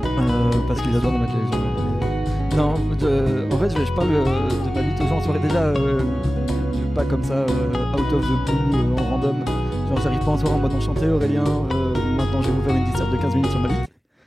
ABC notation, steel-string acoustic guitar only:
X:1
M:4/4
L:1/16
Q:1/4=121
K:F#
V:1 name="Steel-string acoustic guitar"
D2 z C2 z D z3 F2 C z B, z | D2 z C2 z D z3 D2 z4 | D2 z C2 z D z3 E2 C z A, z | C2 z B,2 z C z3 C2 z4 |
D2 z C2 z D z3 F2 C z B, z | D2 z C2 z D z3 D2 z4 | D2 z C2 z D z3 E2 C z A, z |]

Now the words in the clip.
Euh, parce que j'adore mettre les gens mal à l'aise. Non, je- en fait, je, je parle euh, de ma bite aux gens en soirée. Déjà, euh, je- pas comme ça, euh, out of the blue, euh, en random. Genre, j'arrive pas en soirée en mode enchanté, Aurélien. euh, maintenant, je vais vous faire une disserte de 15 minutes sur ma bite.